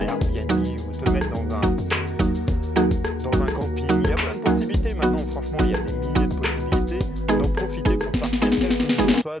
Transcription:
Already playing: D#3 G#3 B3 G#4 B4
0.08 high timbale, maracas, shaker
0.21 D#2 A#3 F#4 A#4, kick, shaker, maracas
0.36 maracas, shaker
0.49 F#3 A#3 D#4 F#4, closed hi-hat, shaker
0.65 maracas, shaker
0.78 shaker, maracas
0.93 maracas, shaker
1.06 C#2 F#3 A#3 D#4 F#4, kick, closed hi-hat, shaker, maracas
1.21 cross-stick, shaker, maracas
1.34 D#2, shaker, maracas
1.50 shaker, maracas
1.62 F#3 A#3 D#4 F#4, kick, closed hi-hat, shaker
1.78 F2, shaker, maracas
1.91 cross-stick, clap, shaker, maracas
2.06 maracas, shaker
2.19 D#2 F#3 A#3 D#4 F#4, kick, closed hi-hat, maracas, shaker
2.35 maracas, shaker
2.47 D#2, kick, maracas, shaker
2.62 maracas, shaker
2.76 F#3 A#3 D#4 F#4, cross-stick, closed hi-hat, shaker
2.91 kick, maracas, shaker
3.04 cross-stick, maracas, shaker
3.19 maracas, shaker
3.32 C#2 F#3 A#3 D#4 F#4, kick, closed hi-hat, high timbale, maracas, shaker
3.48 cross-stick, maracas, shaker
3.61 D#2, maracas, shaker
3.76 maracas, shaker
3.89 F#3 A#3 D#4 F#4, closed hi-hat, shaker
4.04 D#2, kick, cross-stick, maracas, shaker
4.17 clap, maracas, shaker
4.33 maracas, shaker
4.46 C#2 F#3 A#3 D#4 F#4, closed hi-hat, high timbale, maracas, shaker
4.61 maracas, shaker
4.74 B1 D#3 B3 F#4 B4, kick, maracas, shaker
4.89 maracas, shaker
5.02 F#3 B3 D#4 F#4, closed hi-hat, shaker
5.18 maracas, shaker
5.31 shaker, maracas
5.46 maracas, shaker
5.59 A#1 F#3 B3 D#4 F#4, kick, closed hi-hat, maracas, shaker
5.74 cross-stick, maracas, shaker
5.87 B1, maracas, shaker
6.03 maracas, shaker
6.15 F#3 B3 D#4 F#4, kick, closed hi-hat, shaker
6.30 C#2, maracas, shaker
6.44 cross-stick, clap, maracas, shaker
6.59 shaker, maracas
6.72 B1 F#3 B3 D#4 F#4, kick, closed hi-hat, maracas, shaker
6.87 maracas, shaker
7.01 G#1 D#3 G#3 G#4, kick, maracas, shaker
7.16 maracas, shaker
7.28 G#3 B3 D#4 G#4, cross-stick, closed hi-hat, maracas, shaker
7.44 kick, maracas, shaker
7.57 cross-stick, maracas, shaker
7.72 maracas, shaker
7.85 F#1 G#3 B3 D#4 G#4, kick, closed hi-hat, maracas, shaker
8.00 cross-stick, maracas, shaker
8.14 G#1, kick, snare, shaker, maracas
8.23 snare
8.29 snare, maracas, shaker
8.42 G#3 B3 D#4 G#4, snare, closed hi-hat, maracas, shaker
8.52 snare
8.57 G#1, maracas, shaker
8.61 snare
8.70 snare, maracas, shaker
8.80 snare
8.86 snare, maracas, shaker
8.98 F#1 G#3 B3 D#4 G#4, snare, closed hi-hat, maracas, shaker
9.08 snare
9.14 snare, high timbale, maracas, shaker

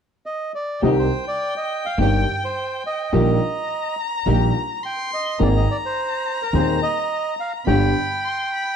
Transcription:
0.26 D#5
0.55 D5
0.82 C2 C3 D#3 G3 C4 D#4 G4 D#5 G5
0.99 C5
1.28 D5
1.57 D#5
1.85 F5
1.98 G1 G2 D#3 G3 C4 D#4 G4 G5
2.45 C5
2.87 D#5
3.13 A#1 A#2 D#3 G3 A#3 D#4 G4 A#5
4.26 A#1 A#2 D#3 G3 A#3 D#4 G4
4.83 G5 C6
5.14 D#5
5.39 G#1 G#2 D#3 A#3 C4 G#4 D5 A#5
5.56 D#5
5.71 D5
5.86 C5
6.42 A#4
6.53 D#1 D#2 D#3 A#3 C4 G#4 C5
6.83 D#5
7.40 F5
7.67 G1 G2 D3 G3 B3 D4 G4 G5 B5
8.25 C6
8.53 B5

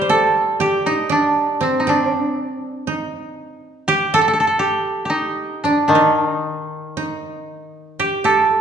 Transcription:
Already playing: G3 G4
0.01 C5
0.09 A4
0.60 G4
0.86 D#4
1.09 D4
1.61 C4
1.80 D#4
1.87 C4 D4
2.05 C#4
2.16 D4
2.87 D#4
3.88 G4
4.14 A4
4.21 A4
4.28 A4
4.33 A4
4.40 A4
4.47 A4
4.59 G4
5.05 G4
5.10 D#4
5.64 D4
5.88 D#3 D4
5.95 D#4
6.25 D#4
6.97 D#4
7.99 G4
8.24 G4 A4
8.46 A4

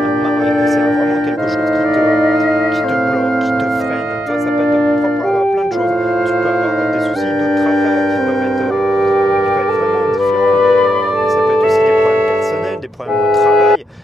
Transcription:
Already playing: A#2 D4 G4 D5 G5
0.39 A4
0.86 A#4
1.37 A2 D#4 C5 D#5 F5
1.85 D5
2.35 D#5
2.83 C4 C5 F5
3.31 F5
3.80 D#5
4.28 A#2 D4 D5
5.24 G4 G5
5.71 A2 F4 C5 F5
6.67 D#4 D#5
7.16 G2 D4 A#4 D5 G5
8.19 C4 C5
8.71 G4 A#4 D5 G5
9.69 A4 A5
10.18 B4 D5 B5
11.15 A4 A5
11.63 C#5 E5
13.07 G#2 G#4 B4 E5 G#5

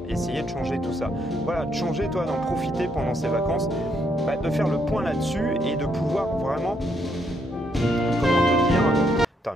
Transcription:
0.11 A#1 F3, concert bass drum
0.34 A#3 D4 F4 A#4, snare
0.58 F2 C4, concert bass drum
0.82 A#3 D4 F4 A#4, snare
1.06 D2 A#3, concert bass drum
1.30 A#3 F4 A#4, snare
1.53 D2 A#3, concert bass drum
1.78 A#3 F4 A#4, snare
2.01 D#2 D#4, concert bass drum
2.25 A#3 C4 D#4 G4 A#4, snare
2.49 A#1, concert bass drum
2.73 A#3 D#4 G4 A#4, snare
2.97 D#2 G3, concert bass drum
3.21 G3 A#3 D#4 G4 A#4, snare
3.45 A#1, concert bass drum
3.69 A3 A#3 D#4 G4 A#4, snare
3.93 D#2 G3, concert bass drum
4.17 G3 C4 G4 C5, snare
4.40 D#2 D4, concert bass drum
4.64 G3 C4 G4 C5, snare
4.88 D#2 C4, concert bass drum
5.12 G3 C4 G4 C5, snare
5.36 D#2 G3, concert bass drum
5.60 G3 C4 G4 C5, snare
5.84 F2 A3, concert bass drum
6.08 C4 F4 C5, snare
6.32 C2, concert bass drum
6.56 C4 F4 C5, snare
6.79 F2, concert bass drum, snare
7.03 C4 F4 C5
7.27 C2, concert bass drum, snare
7.51 C4 F4 G4 G5
7.74 A#2 F3 D4 F4 F5, concert bass drum, snare, crash
7.98 F3 A#3 D4
8.11 snare
8.22 F2 F4 C5 C6, concert bass drum, snare
8.46 F3 A#3 D4, snare
8.58 snare
8.70 D2 A#3 G4 A#4 A#5, concert bass drum, snare
8.94 F3 A#3 D4, snare
9.06 snare
9.18 D2 F4 A#4 A#5, concert bass drum, snare

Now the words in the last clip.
essayer de changer tout ça. Voilà, de changer, toi, d'en profiter pendant ces vacances, bah, de faire le point là-dessus et de pouvoir vraiment, comment te dire, Putain,